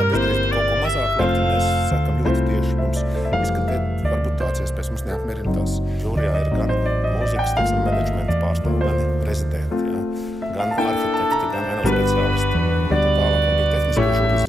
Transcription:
0.00 0.10 G2 medium
0.00 1.21 C3 medium
0.00 0.13 A#3 medium
0.00 0.13 C4 medium
0.00 0.13 E4 medium
0.00 0.13 G4 medium
0.00 0.14 A#4 loud
0.00 1.19 C5 loud
0.13 1.15 G1 medium
0.13 1.05 A#3 medium
0.13 1.05 C4 medium
0.13 1.05 E4 medium
0.13 1.05 G4 medium
0.13 1.05 A#4 medium
0.13 0.49 C5 loud
0.51 0.85 D5 loud
0.85 1.20 E5 loud
1.18 1.86 F1 medium
1.18 2.11 A3 medium
1.18 2.11 C4 medium
1.18 2.11 F4 medium
1.18 2.23 A4 medium
1.18 2.11 C5 medium
1.18 2.23 C5 medium
1.18 2.22 F5 loud
1.91 2.23 D2 medium
2.25 3.28 C2 medium
2.25 3.18 A3 medium
2.25 3.17 C4 medium
2.25 3.18 E4 medium
2.25 3.18 F4 medium
2.25 2.61 C5 medium
2.78 2.96 C5 soft
2.78 2.95 E5 medium
2.96 3.13 D5 medium
3.14 3.48 A4 medium
3.14 3.48 C5 medium
3.25 3.32 E5 medium
3.31 3.99 F1 medium
3.31 5.42 E3 medium
3.31 5.41 G3 soft
3.31 5.41 A3 soft
3.31 3.69 F5 loud
3.68 4.04 E5 medium
4.03 4.38 D2 medium
4.03 4.37 D5 medium
4.38 5.41 C2 medium
4.38 5.13 C5 medium
5.11 5.43 A4 medium
5.44 6.12 F#1 loud
5.44 5.93 F#3 medium
5.44 5.93 C4 soft
5.44 5.93 D#4 medium
6.15 6.48 D2 medium
6.15 6.33 D5 medium
6.34 6.67 D#5 medium
6.51 7.54 A1 medium
6.51 6.83 F#3 soft
6.51 6.83 C4 soft
6.51 6.84 D#4 soft
6.69 6.88 C5 medium
6.86 7.05 D5 medium
7.04 7.21 D#5 medium
7.21 7.36 D5 medium
7.36 7.40 F#5 medium
7.36 7.44 G5 medium
7.57 8.25 G1 loud
7.57 8.63 A3 medium
7.57 8.63 A#3 medium
7.57 8.64 F4 medium
7.57 7.87 F5 loud
7.86 7.94 D#5 medium
7.92 8.26 E5 medium
8.28 8.62 E2 medium
8.28 8.84 D5 medium
8.64 9.67 D2 medium
8.64 8.97 A3 soft
8.64 8.97 A#3 soft
8.64 8.97 F4 medium
8.81 9.49 C5 medium
9.71 10.74 A3 medium
9.71 10.74 C4 medium
9.71 10.74 F4 medium
10.42 10.61 E5 medium
10.60 10.70 F5 medium
10.71 10.78 A5 medium
10.77 11.25 A#3 medium
10.77 11.25 D4 soft
10.77 11.82 D4 medium
10.77 11.25 E4 medium
10.77 11.81 E4 medium
10.77 11.46 A4 medium
10.77 11.15 G5 medium
11.14 11.32 A5 medium
11.31 11.81 A#5 loud
11.51 11.85 C5 medium
11.83 12.51 G1 loud
11.83 12.87 G2 medium
11.83 12.77 G3 medium
11.83 12.77 B3 medium
11.83 12.77 D4 medium
11.83 12.88 D4 medium
11.83 12.77 F#4 medium
11.83 12.88 F#4 medium
11.83 11.91 A#4 medium
11.87 12.92 B4 loud
11.92 12.80 B4 medium
12.54 12.88 E2 medium
12.90 13.93 D2 medium
12.90 13.83 G3 medium
12.90 13.83 B3 medium
12.90 13.83 D4 medium
12.90 13.83 F#4 medium
12.90 13.94 F#4 medium
12.90 13.94 B4 medium
12.90 13.83 D5 medium
12.90 13.98 D5 loud
13.96 14.46 A1 loud
13.96 14.46 A2 medium
13.96 14.46 A3 medium
13.96 14.46 C#4 medium
13.96 14.46 E4 medium
13.96 14.46 G4 medium
13.96 14.46 C#5 medium
13.96 14.46 E5 loud
14.00 14.46 C#5 medium

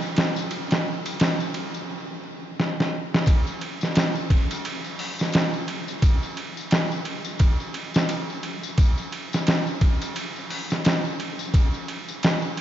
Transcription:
0.02 tambourine soft
0.17 snare loud
0.17 ride medium
0.36 tambourine medium
0.51 ride medium
0.51 tambourine medium
0.71 snare medium
0.71 ride medium
0.71 tambourine soft
1.06 ride medium
1.06 tambourine medium
1.20 snare loud
1.20 ride medium
1.20 tambourine medium
1.40 tambourine soft
1.54 ride medium
1.74 tambourine medium
2.60 snare medium
2.80 snare medium
3.14 snare medium
3.26 kick loud
3.26 ride loud
3.26 tambourine medium
3.47 tambourine soft
3.61 ride medium
3.81 snare soft
3.81 tambourine medium
3.95 snare loud
3.95 ride medium
3.95 tambourine medium
4.15 tambourine soft
4.30 kick medium
4.30 ride medium
4.51 ride soft
4.51 tambourine medium
4.65 ride medium
4.65 tambourine medium
4.84 tambourine soft
4.99 open hi-hat medium
5.19 snare soft
5.19 tambourine medium
5.32 snare loud
5.32 ride medium
5.32 tambourine medium
5.54 tambourine soft
5.68 ride medium
5.88 tambourine medium
6.02 kick loud
6.02 ride loud
6.02 tambourine medium
6.23 tambourine soft
6.37 ride medium
6.57 tambourine medium
6.71 snare loud
6.71 ride medium
6.71 tambourine medium
6.92 tambourine soft
7.05 ride medium
7.25 tambourine medium
7.39 kick loud
7.39 ride medium
7.39 tambourine medium
7.60 tambourine soft
7.74 ride medium
7.94 snare loud
7.94 tambourine medium
8.09 ride medium
8.09 tambourine medium
8.30 tambourine soft
8.43 ride medium
8.63 tambourine medium
8.78 kick loud
8.78 ride medium
8.78 tambourine medium
8.98 tambourine soft
9.12 ride medium
9.33 snare soft
9.33 tambourine medium
9.47 snare loud
9.47 ride medium
9.47 tambourine medium
9.67 tambourine soft
9.81 kick medium
9.81 ride medium
10.01 ride soft
10.01 tambourine medium
10.16 ride medium
10.16 tambourine medium
10.36 tambourine soft
10.50 open hi-hat medium
10.70 snare soft
10.70 tambourine medium
10.84 snare loud
10.84 ride medium
10.84 tambourine medium
11.05 tambourine soft
11.20 ride medium
11.39 tambourine medium
11.54 kick loud
11.54 ride medium
11.54 tambourine medium
11.74 tambourine soft
11.88 ride medium
12.09 tambourine medium
12.23 snare loud
12.23 ride medium
12.23 tambourine medium
12.42 tambourine soft
12.57 ride medium

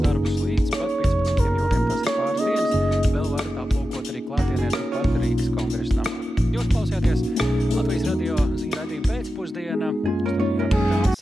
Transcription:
0.03 0.54 F#1 loud
0.03 1.27 A#3 medium
0.03 1.27 C#4 medium
0.03 1.28 D#4 medium
0.03 kick medium
0.03 closed hi-hat medium
0.08 1.29 G#4 medium
0.25 cross-stick soft
0.37 closed hi-hat medium
0.58 kick medium
0.58 closed hi-hat soft
0.71 1.41 C#5 medium
0.71 cross-stick medium
0.71 closed hi-hat medium
0.89 closed hi-hat soft
1.04 1.36 F1 medium
1.04 kick medium
1.04 closed hi-hat medium
1.24 cross-stick soft
1.24 closed hi-hat soft
1.37 1.69 F#1 medium
1.37 2.05 A#4 medium
1.37 kick medium
1.37 closed hi-hat medium
1.58 closed hi-hat soft
1.70 1.89 A#1 medium
1.70 1.78 A3 soft
1.70 2.33 C#4 medium
1.70 2.33 D#4 medium
1.70 kick medium
1.70 closed hi-hat medium
1.75 2.35 A#3 medium
1.75 2.34 F4 medium
1.90 closed hi-hat soft
2.03 2.41 C#5 medium
2.03 cross-stick medium
2.03 closed hi-hat medium
2.27 closed hi-hat soft
2.36 2.68 A#3 medium
2.36 2.68 C#4 medium
2.36 2.69 D#4 medium
2.36 3.05 D#5 loud
2.36 closed hi-hat medium
2.41 2.70 G#4 medium
2.56 closed hi-hat medium
2.69 3.93 A#3 medium
2.69 3.94 C#4 medium
2.69 3.95 D#4 soft
2.69 closed hi-hat soft
2.74 4.02 F#1 loud
2.74 3.95 G#4 medium
2.91 cross-stick soft
2.91 closed hi-hat soft
3.03 kick medium
3.03 closed hi-hat medium
3.24 closed hi-hat soft
3.38 cross-stick medium
3.38 closed hi-hat medium
3.71 kick medium
3.71 closed hi-hat medium
3.91 cross-stick soft
3.91 closed hi-hat soft
4.05 closed hi-hat medium
4.36 4.69 F#1 medium
4.36 4.98 A#3 medium
4.36 4.57 A#3 medium
4.36 4.99 C#4 medium
4.36 5.00 D#4 medium
4.36 4.57 F#4 medium
4.36 kick medium
4.36 closed hi-hat medium
4.41 5.01 F#4 medium
4.56 4.71 G#4 medium
4.56 closed hi-hat soft
4.70 4.91 C#4 medium
4.70 4.91 A#4 medium
4.70 cross-stick loud
4.70 closed hi-hat medium
4.92 5.23 F4 medium
4.92 5.23 C#5 medium
4.92 closed hi-hat soft
5.03 5.87 B1 medium
5.03 6.26 A#3 medium
5.03 6.27 C#4 medium
5.03 6.28 D#4 medium
5.03 kick medium
5.03 open hi-hat soft
5.08 6.29 F4 medium
5.23 closed hi-hat medium
5.38 closed hi-hat medium
5.58 cross-stick soft
5.70 closed hi-hat medium
5.91 kick medium
5.91 closed hi-hat soft
6.04 cross-stick loud
6.04 closed hi-hat medium
6.22 closed hi-hat soft
6.37 6.69 A#1 medium
6.37 kick medium
6.37 closed hi-hat medium
6.57 cross-stick soft
6.57 closed hi-hat soft
6.71 7.02 G#1 medium
6.71 kick medium
6.71 closed hi-hat medium
6.91 closed hi-hat soft
7.03 7.23 A#1 medium
7.03 7.37 A#3 medium
7.03 7.36 C#4 medium
7.03 7.38 D#4 medium
7.03 kick medium
7.03 closed hi-hat soft
7.07 7.39 F#4 medium
7.23 closed hi-hat soft
7.36 7.67 A3 medium
7.36 7.68 C#4 medium
7.36 7.69 D#4 medium
7.36 closed hi-hat medium
7.40 8.07 B1 medium
7.40 7.70 G#4 loud
7.40 cross-stick loud
7.60 closed hi-hat soft
7.70 8.01 A3 medium
7.70 8.02 C#4 medium
7.70 8.03 D#4 medium
7.70 closed hi-hat medium
7.74 8.03 A4 medium
7.89 closed hi-hat soft
8.03 8.11 F#3 medium
8.03 9.27 B3 medium
8.03 9.28 D#4 medium
8.03 closed hi-hat medium
8.07 9.35 E2 loud
8.07 9.30 G#3 medium
8.07 9.29 F#4 medium
8.25 closed hi-hat soft
8.37 kick medium
8.37 closed hi-hat medium
8.58 closed hi-hat soft
8.71 cross-stick loud
8.71 closed hi-hat medium
8.89 closed hi-hat soft
9.04 kick medium
9.04 closed hi-hat medium
9.24 closed hi-hat soft
9.70 10.03 G#3 medium
9.70 10.04 B3 medium
9.70 10.05 D#4 medium
9.74 10.06 G#4 medium
10.03 10.35 F#2 medium
10.03 10.35 G#3 medium
10.03 10.36 A#3 medium
10.03 10.36 C#4 medium
10.03 10.24 G#4 medium
10.08 10.37 F4 loud
10.26 10.38 C#4 medium
10.26 10.38 A#4 medium
10.37 10.68 F#2 medium
10.37 10.68 G#3 medium
10.37 10.69 A#3 medium
10.37 10.70 C#4 medium
10.37 10.58 F4 medium
10.37 10.57 C#5 medium
10.41 10.70 D#4 medium
10.59 10.90 C#4 medium
10.59 10.90 A#4 medium
10.69 11.14 F#2 loud
10.69 11.14 G#3 medium
10.69 11.14 A#3 medium
10.69 11.03 G#4 medium
10.69 kick loud
10.69 crash medium
10.92 closed hi-hat soft
11.04 11.14 F#4 medium
11.04 kick medium
11.04 closed hi-hat medium

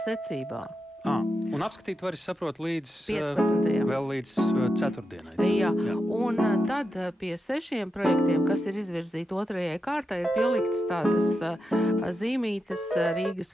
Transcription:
0.00 2.01 E5 medium
1.05 1.52 F#3 medium
1.05 1.52 A3 soft
1.05 1.52 E4 medium
3.38 3.87 F#3 medium
3.38 3.87 A3 medium
3.38 3.88 C#4 medium
3.38 3.88 E4 medium
3.38 3.88 G#4 medium
4.37 4.87 F#3 medium
4.37 4.87 A3 medium
4.37 4.88 C#4 medium
4.37 4.87 E4 medium
4.37 4.88 F#4 medium
5.38 6.33 F#3 medium
5.38 6.33 A3 medium
5.38 6.33 C#4 medium
5.38 6.33 E4 medium
5.38 6.33 G#4 medium
6.38 6.63 F#3 medium
6.38 6.63 A3 medium
6.38 6.64 C#4 medium
6.38 6.64 E4 medium
6.38 6.64 F#4 medium
8.04 8.54 F3 medium
8.04 8.54 C4 medium
8.04 8.54 D4 medium
8.04 8.54 E4 medium
8.04 8.55 A4 loud
10.24 10.37 C5 medium
10.24 10.38 E5 medium
10.38 10.57 A4 medium
10.38 10.57 C5 medium
10.58 10.90 F4 medium
10.58 10.90 A4 medium
11.04 11.30 F#3 medium
11.04 11.30 A3 medium
11.04 11.30 C#4 medium
11.04 11.30 E4 medium
11.04 11.30 G#4 loud
11.71 11.97 F#3 medium
11.71 11.97 A3 medium
11.71 11.97 C#4 medium
11.71 11.97 E4 medium
11.71 11.98 A4 medium
12.71 12.91 A4 medium
12.71 12.90 C#5 medium
12.91 13.04 B4 medium
12.91 13.04 D#5 medium
13.05 13.24 C#5 medium
13.05 13.24 E5 medium
13.25 13.33 A4 medium
13.25 13.33 C#5 medium

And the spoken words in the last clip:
secībā. Ah. Un apskatīt var, es saprotu, līdz 15. vēl līdz ceturtdienai. Tā. Jā. Jā, un tad pie sešiem projektiem, kas ir izvirzīti otrajai kārtai, ir pieliktas tādas zīmītes Rīgas